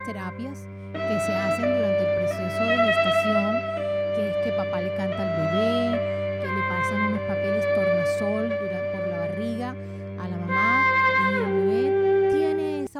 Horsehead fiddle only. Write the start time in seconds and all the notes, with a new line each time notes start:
Already playing: C5
0.96 E5
1.63 D5
2.30 E5
3.77 D5
5.12 E5
5.93 D5
6.46 C5
7.14 D5
8.50 D5
10.49 C5
11.46 G4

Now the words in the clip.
terapias que se hacen durante el proceso de gestación que es que papá le canta al bebé, que le pasan unos papeles tornasol por la barriga a la mamá y el bebé tiene esa